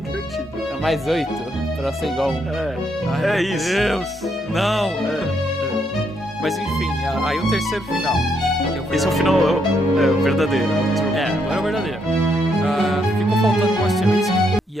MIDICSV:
0, 0, Header, 1, 6, 480
1, 0, Start_track
1, 0, Key_signature, 4, "minor"
1, 0, Tempo, 496278
1, 49, Time_signature, 6, 3, 24, 8
1, 2927, Tempo, 488998
1, 8687, Tempo, 522193
1, 11567, Tempo, 499168
1, 14031, End_track
2, 0, Start_track
2, 0, Title_t, "Violin section"
2, 0, Program_c, 0, 48
2, 52, Note_on_c, 0, 73, 62
2, 280, Note_off_c, 0, 73, 0
2, 300, Note_on_c, 0, 75, 51
2, 378, Note_off_c, 0, 75, 0
2, 547, Note_on_c, 0, 73, 61
2, 780, Note_off_c, 0, 73, 0
2, 787, Note_on_c, 0, 76, 66
2, 865, Note_off_c, 0, 76, 0
2, 1014, Note_on_c, 0, 78, 62
2, 1248, Note_on_c, 0, 80, 52
2, 1249, Note_off_c, 0, 78, 0
2, 1485, Note_off_c, 0, 80, 0
2, 1491, Note_on_c, 0, 75, 56
2, 1730, Note_off_c, 0, 75, 0
2, 1734, Note_on_c, 0, 76, 58
2, 1963, Note_on_c, 0, 78, 67
2, 1969, Note_off_c, 0, 76, 0
2, 2202, Note_off_c, 0, 78, 0
2, 2205, Note_on_c, 0, 76, 63
2, 2282, Note_off_c, 0, 76, 0
2, 2443, Note_on_c, 0, 75, 62
2, 2521, Note_off_c, 0, 75, 0
2, 2684, Note_on_c, 0, 73, 54
2, 2921, Note_off_c, 0, 73, 0
2, 2925, Note_on_c, 0, 71, 59
2, 3168, Note_off_c, 0, 71, 0
2, 3172, Note_on_c, 0, 68, 46
2, 3251, Note_off_c, 0, 68, 0
2, 3406, Note_on_c, 0, 80, 63
2, 3641, Note_off_c, 0, 80, 0
2, 3644, Note_on_c, 0, 78, 67
2, 3884, Note_off_c, 0, 78, 0
2, 3890, Note_on_c, 0, 76, 60
2, 3969, Note_off_c, 0, 76, 0
2, 4127, Note_on_c, 0, 75, 57
2, 4359, Note_off_c, 0, 75, 0
2, 4369, Note_on_c, 0, 73, 60
2, 4599, Note_off_c, 0, 73, 0
2, 4606, Note_on_c, 0, 76, 66
2, 4840, Note_off_c, 0, 76, 0
2, 4842, Note_on_c, 0, 75, 67
2, 5074, Note_on_c, 0, 73, 79
2, 5076, Note_off_c, 0, 75, 0
2, 5786, Note_on_c, 0, 75, 69
2, 5789, Note_off_c, 0, 73, 0
2, 5865, Note_off_c, 0, 75, 0
2, 6026, Note_on_c, 0, 80, 73
2, 6498, Note_off_c, 0, 80, 0
2, 6509, Note_on_c, 0, 84, 86
2, 6752, Note_off_c, 0, 84, 0
2, 6757, Note_on_c, 0, 80, 74
2, 6993, Note_off_c, 0, 80, 0
2, 7000, Note_on_c, 0, 84, 74
2, 7234, Note_off_c, 0, 84, 0
2, 7239, Note_on_c, 0, 85, 82
2, 7472, Note_off_c, 0, 85, 0
2, 7474, Note_on_c, 0, 83, 68
2, 7552, Note_off_c, 0, 83, 0
2, 7716, Note_on_c, 0, 81, 91
2, 7952, Note_off_c, 0, 81, 0
2, 7953, Note_on_c, 0, 80, 93
2, 8199, Note_off_c, 0, 80, 0
2, 8201, Note_on_c, 0, 78, 86
2, 8440, Note_off_c, 0, 78, 0
2, 8444, Note_on_c, 0, 76, 67
2, 8523, Note_off_c, 0, 76, 0
2, 8683, Note_on_c, 0, 73, 78
2, 8911, Note_off_c, 0, 73, 0
2, 8913, Note_on_c, 0, 75, 64
2, 8986, Note_off_c, 0, 75, 0
2, 9146, Note_on_c, 0, 73, 71
2, 9219, Note_off_c, 0, 73, 0
2, 9386, Note_on_c, 0, 76, 78
2, 9460, Note_off_c, 0, 76, 0
2, 9626, Note_on_c, 0, 72, 73
2, 9866, Note_off_c, 0, 72, 0
2, 9873, Note_on_c, 0, 73, 58
2, 10113, Note_on_c, 0, 75, 69
2, 10118, Note_off_c, 0, 73, 0
2, 10836, Note_off_c, 0, 75, 0
2, 10846, Note_on_c, 0, 76, 71
2, 10920, Note_off_c, 0, 76, 0
2, 11085, Note_on_c, 0, 80, 70
2, 11159, Note_off_c, 0, 80, 0
2, 11317, Note_on_c, 0, 78, 61
2, 11391, Note_off_c, 0, 78, 0
2, 11565, Note_on_c, 0, 76, 65
2, 12045, Note_off_c, 0, 76, 0
2, 12048, Note_on_c, 0, 80, 72
2, 12125, Note_off_c, 0, 80, 0
2, 12297, Note_on_c, 0, 78, 72
2, 12374, Note_off_c, 0, 78, 0
2, 12531, Note_on_c, 0, 80, 75
2, 12608, Note_off_c, 0, 80, 0
2, 12764, Note_on_c, 0, 81, 73
2, 13003, Note_off_c, 0, 81, 0
2, 13006, Note_on_c, 0, 80, 77
2, 13249, Note_off_c, 0, 80, 0
2, 13252, Note_on_c, 0, 78, 68
2, 13486, Note_on_c, 0, 80, 83
2, 13491, Note_off_c, 0, 78, 0
2, 13723, Note_off_c, 0, 80, 0
2, 13727, Note_on_c, 0, 78, 92
2, 13963, Note_on_c, 0, 80, 72
2, 13967, Note_off_c, 0, 78, 0
2, 14031, Note_off_c, 0, 80, 0
2, 14031, End_track
3, 0, Start_track
3, 0, Title_t, "Violin section"
3, 0, Program_c, 1, 48
3, 536, Note_on_c, 1, 73, 43
3, 537, Note_on_c, 1, 64, 47
3, 718, Note_off_c, 1, 73, 0
3, 719, Note_off_c, 1, 64, 0
3, 1250, Note_on_c, 1, 73, 44
3, 1252, Note_on_c, 1, 64, 41
3, 1430, Note_off_c, 1, 73, 0
3, 1431, Note_off_c, 1, 64, 0
3, 1963, Note_on_c, 1, 66, 46
3, 1964, Note_on_c, 1, 71, 46
3, 2141, Note_off_c, 1, 66, 0
3, 2142, Note_off_c, 1, 71, 0
3, 2680, Note_on_c, 1, 71, 45
3, 2681, Note_on_c, 1, 66, 43
3, 2862, Note_off_c, 1, 66, 0
3, 2862, Note_off_c, 1, 71, 0
3, 3401, Note_on_c, 1, 71, 51
3, 3402, Note_on_c, 1, 64, 44
3, 3582, Note_off_c, 1, 71, 0
3, 3583, Note_off_c, 1, 64, 0
3, 4120, Note_on_c, 1, 71, 48
3, 4121, Note_on_c, 1, 64, 41
3, 4299, Note_off_c, 1, 71, 0
3, 4300, Note_off_c, 1, 64, 0
3, 4836, Note_on_c, 1, 64, 46
3, 4836, Note_on_c, 1, 69, 52
3, 5012, Note_off_c, 1, 64, 0
3, 5012, Note_off_c, 1, 69, 0
3, 5549, Note_on_c, 1, 69, 51
3, 5552, Note_on_c, 1, 66, 51
3, 5727, Note_off_c, 1, 69, 0
3, 5729, Note_off_c, 1, 66, 0
3, 6265, Note_on_c, 1, 68, 59
3, 6268, Note_on_c, 1, 63, 64
3, 6446, Note_off_c, 1, 68, 0
3, 6447, Note_off_c, 1, 63, 0
3, 6987, Note_on_c, 1, 63, 51
3, 6992, Note_on_c, 1, 68, 55
3, 7170, Note_off_c, 1, 63, 0
3, 7173, Note_off_c, 1, 68, 0
3, 7707, Note_on_c, 1, 61, 58
3, 7707, Note_on_c, 1, 69, 58
3, 7890, Note_off_c, 1, 61, 0
3, 7890, Note_off_c, 1, 69, 0
3, 8436, Note_on_c, 1, 61, 62
3, 8436, Note_on_c, 1, 69, 53
3, 8621, Note_off_c, 1, 61, 0
3, 8621, Note_off_c, 1, 69, 0
3, 8685, Note_on_c, 1, 63, 58
3, 8685, Note_on_c, 1, 69, 59
3, 9349, Note_off_c, 1, 63, 0
3, 9349, Note_off_c, 1, 69, 0
3, 9384, Note_on_c, 1, 70, 54
3, 9385, Note_on_c, 1, 61, 55
3, 10101, Note_off_c, 1, 70, 0
3, 10111, Note_on_c, 1, 63, 48
3, 10113, Note_on_c, 1, 68, 51
3, 10116, Note_off_c, 1, 61, 0
3, 10833, Note_off_c, 1, 68, 0
3, 10835, Note_off_c, 1, 63, 0
3, 10844, Note_on_c, 1, 68, 45
3, 10845, Note_on_c, 1, 63, 49
3, 11365, Note_off_c, 1, 63, 0
3, 11365, Note_off_c, 1, 68, 0
3, 11560, Note_on_c, 1, 64, 66
3, 12018, Note_off_c, 1, 64, 0
3, 12043, Note_on_c, 1, 68, 71
3, 12286, Note_on_c, 1, 66, 67
3, 12291, Note_off_c, 1, 68, 0
3, 12522, Note_on_c, 1, 68, 61
3, 12531, Note_off_c, 1, 66, 0
3, 12768, Note_off_c, 1, 68, 0
3, 12770, Note_on_c, 1, 69, 67
3, 13006, Note_off_c, 1, 69, 0
3, 13017, Note_on_c, 1, 68, 72
3, 13249, Note_off_c, 1, 68, 0
3, 13257, Note_on_c, 1, 66, 61
3, 13488, Note_on_c, 1, 68, 68
3, 13494, Note_off_c, 1, 66, 0
3, 13724, Note_off_c, 1, 68, 0
3, 13726, Note_on_c, 1, 66, 72
3, 13803, Note_off_c, 1, 66, 0
3, 13965, Note_on_c, 1, 68, 59
3, 14031, Note_off_c, 1, 68, 0
3, 14031, End_track
4, 0, Start_track
4, 0, Title_t, "Viola section"
4, 0, Program_c, 2, 48
4, 537, Note_on_c, 2, 56, 43
4, 537, Note_on_c, 2, 64, 45
4, 718, Note_off_c, 2, 64, 0
4, 719, Note_off_c, 2, 56, 0
4, 1258, Note_on_c, 2, 56, 48
4, 1260, Note_on_c, 2, 64, 49
4, 1434, Note_off_c, 2, 56, 0
4, 1435, Note_off_c, 2, 64, 0
4, 1965, Note_on_c, 2, 54, 39
4, 1967, Note_on_c, 2, 59, 43
4, 2142, Note_off_c, 2, 54, 0
4, 2143, Note_off_c, 2, 59, 0
4, 2686, Note_on_c, 2, 54, 51
4, 2688, Note_on_c, 2, 59, 45
4, 2865, Note_off_c, 2, 54, 0
4, 2866, Note_off_c, 2, 59, 0
4, 3407, Note_on_c, 2, 56, 50
4, 3407, Note_on_c, 2, 64, 49
4, 3586, Note_off_c, 2, 56, 0
4, 3586, Note_off_c, 2, 64, 0
4, 4124, Note_on_c, 2, 56, 50
4, 4126, Note_on_c, 2, 64, 54
4, 4302, Note_off_c, 2, 56, 0
4, 4303, Note_off_c, 2, 64, 0
4, 4837, Note_on_c, 2, 61, 49
4, 4839, Note_on_c, 2, 57, 48
4, 5013, Note_off_c, 2, 61, 0
4, 5014, Note_off_c, 2, 57, 0
4, 5552, Note_on_c, 2, 57, 53
4, 5552, Note_on_c, 2, 61, 54
4, 5728, Note_off_c, 2, 57, 0
4, 5729, Note_off_c, 2, 61, 0
4, 6263, Note_on_c, 2, 56, 48
4, 6264, Note_on_c, 2, 60, 54
4, 6445, Note_off_c, 2, 56, 0
4, 6445, Note_off_c, 2, 60, 0
4, 6989, Note_on_c, 2, 56, 61
4, 6989, Note_on_c, 2, 60, 61
4, 7171, Note_off_c, 2, 56, 0
4, 7171, Note_off_c, 2, 60, 0
4, 7715, Note_on_c, 2, 61, 54
4, 7717, Note_on_c, 2, 52, 57
4, 7894, Note_off_c, 2, 61, 0
4, 7895, Note_off_c, 2, 52, 0
4, 8444, Note_on_c, 2, 52, 66
4, 8445, Note_on_c, 2, 61, 66
4, 8626, Note_off_c, 2, 52, 0
4, 8626, Note_off_c, 2, 61, 0
4, 8693, Note_on_c, 2, 51, 60
4, 8695, Note_on_c, 2, 61, 64
4, 9353, Note_off_c, 2, 51, 0
4, 9354, Note_off_c, 2, 61, 0
4, 9390, Note_on_c, 2, 55, 53
4, 9390, Note_on_c, 2, 61, 53
4, 10104, Note_off_c, 2, 55, 0
4, 10104, Note_off_c, 2, 61, 0
4, 10119, Note_on_c, 2, 51, 56
4, 10121, Note_on_c, 2, 61, 48
4, 10840, Note_off_c, 2, 61, 0
4, 10842, Note_off_c, 2, 51, 0
4, 10852, Note_on_c, 2, 60, 45
4, 10853, Note_on_c, 2, 51, 46
4, 11369, Note_off_c, 2, 51, 0
4, 11379, Note_off_c, 2, 60, 0
4, 11564, Note_on_c, 2, 52, 67
4, 12020, Note_off_c, 2, 52, 0
4, 12054, Note_on_c, 2, 56, 62
4, 12292, Note_on_c, 2, 54, 62
4, 12297, Note_off_c, 2, 56, 0
4, 12530, Note_on_c, 2, 56, 68
4, 12534, Note_off_c, 2, 54, 0
4, 12770, Note_on_c, 2, 57, 72
4, 12772, Note_off_c, 2, 56, 0
4, 13008, Note_on_c, 2, 56, 76
4, 13011, Note_off_c, 2, 57, 0
4, 13245, Note_off_c, 2, 56, 0
4, 13249, Note_on_c, 2, 54, 62
4, 13485, Note_off_c, 2, 54, 0
4, 13492, Note_on_c, 2, 56, 63
4, 13731, Note_off_c, 2, 56, 0
4, 13731, Note_on_c, 2, 54, 65
4, 13807, Note_off_c, 2, 54, 0
4, 13969, Note_on_c, 2, 56, 62
4, 14031, Note_off_c, 2, 56, 0
4, 14031, End_track
5, 0, Start_track
5, 0, Title_t, "Cello section"
5, 0, Program_c, 3, 48
5, 49, Note_on_c, 3, 49, 56
5, 635, Note_off_c, 3, 49, 0
5, 779, Note_on_c, 3, 44, 46
5, 1347, Note_off_c, 3, 44, 0
5, 1494, Note_on_c, 3, 39, 58
5, 2058, Note_off_c, 3, 39, 0
5, 2202, Note_on_c, 3, 39, 52
5, 2778, Note_off_c, 3, 39, 0
5, 2926, Note_on_c, 3, 40, 61
5, 3500, Note_off_c, 3, 40, 0
5, 3651, Note_on_c, 3, 47, 49
5, 4218, Note_off_c, 3, 47, 0
5, 4366, Note_on_c, 3, 45, 63
5, 4930, Note_off_c, 3, 45, 0
5, 5078, Note_on_c, 3, 42, 52
5, 5644, Note_off_c, 3, 42, 0
5, 5791, Note_on_c, 3, 44, 71
5, 6362, Note_off_c, 3, 44, 0
5, 6509, Note_on_c, 3, 39, 60
5, 7088, Note_off_c, 3, 39, 0
5, 7234, Note_on_c, 3, 45, 76
5, 7807, Note_off_c, 3, 45, 0
5, 7955, Note_on_c, 3, 40, 69
5, 8539, Note_off_c, 3, 40, 0
5, 8686, Note_on_c, 3, 42, 66
5, 9349, Note_off_c, 3, 42, 0
5, 9388, Note_on_c, 3, 43, 53
5, 10116, Note_on_c, 3, 44, 53
5, 10118, Note_off_c, 3, 43, 0
5, 10838, Note_off_c, 3, 44, 0
5, 10850, Note_on_c, 3, 44, 47
5, 10850, Note_on_c, 3, 52, 46
5, 10924, Note_off_c, 3, 52, 0
5, 11090, Note_on_c, 3, 56, 46
5, 11164, Note_off_c, 3, 56, 0
5, 11330, Note_on_c, 3, 54, 56
5, 11368, Note_off_c, 3, 44, 0
5, 11563, Note_off_c, 3, 54, 0
5, 11569, Note_on_c, 3, 52, 66
5, 12047, Note_off_c, 3, 52, 0
5, 12052, Note_on_c, 3, 56, 64
5, 12296, Note_off_c, 3, 56, 0
5, 12297, Note_on_c, 3, 54, 59
5, 12536, Note_off_c, 3, 54, 0
5, 12536, Note_on_c, 3, 56, 57
5, 12770, Note_off_c, 3, 56, 0
5, 12776, Note_on_c, 3, 57, 68
5, 13014, Note_off_c, 3, 57, 0
5, 13014, Note_on_c, 3, 56, 70
5, 13252, Note_off_c, 3, 56, 0
5, 13255, Note_on_c, 3, 54, 64
5, 13493, Note_off_c, 3, 54, 0
5, 13493, Note_on_c, 3, 56, 61
5, 13732, Note_off_c, 3, 56, 0
5, 13733, Note_on_c, 3, 54, 59
5, 13810, Note_off_c, 3, 54, 0
5, 13970, Note_on_c, 3, 56, 55
5, 14031, Note_off_c, 3, 56, 0
5, 14031, End_track
6, 0, Start_track
6, 0, Title_t, "Double bass section"
6, 0, Program_c, 4, 48
6, 44, Note_on_c, 4, 37, 44
6, 632, Note_off_c, 4, 37, 0
6, 782, Note_on_c, 4, 32, 46
6, 1349, Note_off_c, 4, 32, 0
6, 1496, Note_on_c, 4, 39, 50
6, 2060, Note_off_c, 4, 39, 0
6, 2205, Note_on_c, 4, 39, 47
6, 2780, Note_off_c, 4, 39, 0
6, 2925, Note_on_c, 4, 28, 54
6, 3500, Note_off_c, 4, 28, 0
6, 3648, Note_on_c, 4, 35, 58
6, 4217, Note_off_c, 4, 35, 0
6, 4363, Note_on_c, 4, 33, 56
6, 4929, Note_off_c, 4, 33, 0
6, 5072, Note_on_c, 4, 30, 59
6, 5641, Note_off_c, 4, 30, 0
6, 5785, Note_on_c, 4, 32, 58
6, 6359, Note_off_c, 4, 32, 0
6, 6512, Note_on_c, 4, 39, 60
6, 7090, Note_off_c, 4, 39, 0
6, 7238, Note_on_c, 4, 33, 69
6, 7809, Note_off_c, 4, 33, 0
6, 7955, Note_on_c, 4, 28, 65
6, 8539, Note_off_c, 4, 28, 0
6, 8690, Note_on_c, 4, 30, 57
6, 9352, Note_off_c, 4, 30, 0
6, 9388, Note_on_c, 4, 31, 55
6, 10117, Note_on_c, 4, 32, 53
6, 10118, Note_off_c, 4, 31, 0
6, 10838, Note_off_c, 4, 32, 0
6, 10853, Note_on_c, 4, 32, 46
6, 11369, Note_off_c, 4, 32, 0
6, 11569, Note_on_c, 4, 40, 56
6, 12023, Note_off_c, 4, 40, 0
6, 12060, Note_on_c, 4, 44, 63
6, 12137, Note_off_c, 4, 44, 0
6, 12298, Note_on_c, 4, 42, 62
6, 12532, Note_off_c, 4, 42, 0
6, 12539, Note_on_c, 4, 44, 67
6, 12776, Note_off_c, 4, 44, 0
6, 12778, Note_on_c, 4, 45, 67
6, 13015, Note_off_c, 4, 45, 0
6, 13017, Note_on_c, 4, 44, 67
6, 13094, Note_off_c, 4, 44, 0
6, 13253, Note_on_c, 4, 42, 68
6, 13330, Note_off_c, 4, 42, 0
6, 13496, Note_on_c, 4, 44, 72
6, 13573, Note_off_c, 4, 44, 0
6, 13735, Note_on_c, 4, 42, 68
6, 13966, Note_off_c, 4, 42, 0
6, 13976, Note_on_c, 4, 44, 58
6, 14031, Note_off_c, 4, 44, 0
6, 14031, End_track
0, 0, End_of_file